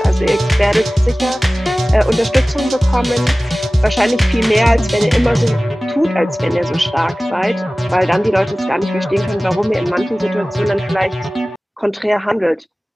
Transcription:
0.00 5.57 F#4 medium
0.00 5.58 D5 medium
0.00 5.58 B5 medium
0.04 0.29 F#3 medium
0.04 kick loud
0.04 closed hi-hat medium
0.04 maracas medium
0.16 closed hi-hat soft
0.16 maracas soft
0.28 0.34 B2 medium
0.28 0.74 A4 medium
0.28 open hi-hat loud
0.40 0.49 B2 loud
0.40 closed hi-hat medium
0.40 maracas medium
0.51 kick loud
0.51 clap loud
0.51 closed hi-hat medium
0.51 maracas medium
0.63 0.72 B2 medium
0.63 closed hi-hat soft
0.63 maracas soft
0.74 0.78 E3 loud
0.74 clap medium
0.74 open hi-hat medium
0.85 0.89 B2 medium
0.85 closed hi-hat medium
0.85 maracas medium
0.97 1.07 B2 medium
0.97 kick loud
0.97 closed hi-hat medium
0.97 maracas medium
1.09 1.12 C#3 medium
1.09 closed hi-hat soft
1.09 maracas soft
1.20 1.30 B3 medium
1.20 open hi-hat loud
1.32 closed hi-hat medium
1.32 maracas medium
1.43 1.67 F#3 medium
1.43 kick loud
1.43 clap loud
1.43 closed hi-hat medium
1.43 maracas medium
1.55 closed hi-hat soft
1.55 maracas soft
1.66 1.73 B2 medium
1.66 2.12 F#4 medium
1.66 open hi-hat medium
1.78 1.87 B2 loud
1.78 closed hi-hat medium
1.78 maracas medium
1.89 1.96 B2 medium
1.89 kick loud
1.89 closed hi-hat medium
1.89 maracas medium
2.01 2.10 B2 medium
2.01 closed hi-hat soft
2.01 maracas soft
2.12 2.16 E3 loud
2.12 open hi-hat loud
2.24 2.28 B2 medium
2.24 closed hi-hat medium
2.24 maracas medium
2.35 2.45 B2 medium
2.35 kick loud
2.35 clap loud
2.35 closed hi-hat medium
2.35 maracas medium
2.47 2.51 C#3 medium
2.47 closed hi-hat soft
2.47 maracas soft
2.58 2.68 B3 medium
2.58 open hi-hat medium
2.70 closed hi-hat medium
2.70 maracas medium
2.81 3.06 F#3 medium
2.81 kick loud
2.81 closed hi-hat medium
2.81 maracas medium
2.93 closed hi-hat soft
2.93 maracas soft
3.04 3.11 B2 medium
3.04 open hi-hat loud
3.16 3.26 B2 loud
3.16 closed hi-hat medium
3.16 maracas medium
3.28 3.34 B2 medium
3.28 kick loud
3.28 clap loud
3.28 closed hi-hat medium
3.28 maracas medium
3.39 3.49 B2 medium
3.39 closed hi-hat soft
3.39 maracas soft
3.51 3.55 E3 loud
3.51 open hi-hat medium
3.63 3.66 B2 medium
3.63 closed hi-hat medium
3.63 maracas medium
3.74 3.84 B2 medium
3.74 kick loud
3.74 closed hi-hat medium
3.74 maracas medium
3.86 3.89 C#3 medium
3.86 closed hi-hat soft
3.86 maracas soft
3.97 4.07 B3 medium
3.97 open hi-hat loud
4.09 closed hi-hat medium
4.09 maracas medium
4.20 4.45 F#3 medium
4.20 kick loud
4.20 clap loud
4.20 closed hi-hat medium
4.20 maracas medium
4.32 closed hi-hat soft
4.32 maracas soft
4.43 4.50 B2 medium
4.43 clap medium
4.43 open hi-hat medium
4.55 4.64 B2 loud
4.55 closed hi-hat medium
4.55 maracas medium
4.66 4.73 B2 medium
4.66 kick loud
4.66 closed hi-hat medium
4.66 high tom medium
4.66 maracas medium
4.78 4.87 B2 medium
4.78 closed hi-hat soft
4.78 high tom medium
4.78 maracas soft
4.89 4.96 B2 medium
4.89 open hi-hat loud
5.01 5.05 D3 medium
5.01 closed hi-hat medium
5.01 mid tom medium
5.01 maracas medium
5.12 5.16 B2 loud
5.12 kick loud
5.12 clap loud
5.12 closed hi-hat medium
5.12 mid tom medium
5.12 maracas medium
5.24 5.37 B2 loud
5.24 closed hi-hat soft
5.24 maracas soft
5.35 5.42 F#3 medium
5.35 mid tom loud
5.35 open hi-hat medium
5.47 5.56 D3 medium
5.47 closed hi-hat medium
5.47 mid tom medium
5.47 maracas medium
5.58 5.68 B2 medium
5.58 11.56 F#4 medium
5.70 5.74 C#3 medium
5.70 11.56 D5 medium
5.70 9.14 B5 medium
5.81 5.91 B3 medium
6.04 6.29 F#3 medium
6.27 6.34 B2 medium
6.39 6.49 B2 medium
6.51 6.57 B2 medium
6.63 6.72 B2 medium
6.74 6.78 E3 loud
6.86 6.89 B2 medium
6.97 7.07 B2 medium
7.09 7.12 C#3 medium
7.20 7.30 B3 medium
7.43 7.68 F#3 medium
7.66 7.73 B2 medium
7.78 7.87 B2 loud
7.89 7.96 B2 medium
8.01 8.10 B2 medium
8.12 8.16 E3 medium
8.24 8.28 B2 medium
8.35 8.45 B2 medium
8.47 8.51 C#3 medium
8.58 8.68 B3 medium
8.81 9.06 F#3 medium
9.00 11.56 A5 medium
9.04 9.11 B2 medium
9.16 9.26 B2 loud
9.28 9.34 B2 medium
9.39 9.49 B2 medium
9.51 9.55 E3 loud
9.63 9.66 B2 medium
9.74 9.84 B2 medium
9.86 9.89 C#3 medium
9.97 10.07 B3 medium
10.20 10.44 F#3 medium
10.43 10.49 B2 medium
10.55 10.64 B2 loud
10.66 10.73 B2 medium
10.78 10.87 B2 medium
10.89 10.93 E3 loud
11.01 11.05 B2 medium
11.12 11.22 B2 medium
11.24 11.28 C#3 medium
11.35 11.45 B3 medium

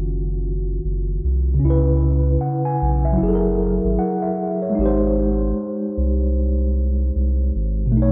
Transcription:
0.00 0.80 F#1 medium
0.00 1.54 D#3 medium
0.00 1.56 C#4 medium
0.00 1.59 F4 medium
0.00 1.62 F#4 medium
0.84 1.20 F#1 loud
1.24 1.59 C2 loud
1.54 3.13 C#3 medium
1.60 2.38 C#2 loud
1.60 3.15 C#4 medium
1.65 3.16 E4 medium
1.70 3.21 B4 medium
2.41 2.63 F#5 medium
2.65 3.03 G#5 medium
2.82 3.17 B1 medium
3.05 3.42 E5 medium
3.13 4.71 F#3 medium
3.17 3.80 F#1 loud
3.17 4.73 E4 medium
3.23 4.76 G#4 medium
3.28 3.32 A4 medium
3.35 4.82 A#4 medium
3.84 3.98 G#1 loud
3.99 4.21 F#5 medium
4.22 4.60 E5 medium
4.62 5.00 C#5 medium
4.70 7.86 G#3 medium
4.75 5.53 G#1 loud
4.75 7.88 D#4 medium
4.81 7.91 G4 medium
4.86 7.93 C5 medium
5.97 7.11 C2 medium
7.15 7.51 C2 loud
7.55 7.95 G#1 loud
7.86 8.12 B2 medium
7.92 8.12 B1 loud
7.92 8.12 A3 medium
7.97 8.12 D#4 medium
8.02 8.12 C#5 medium

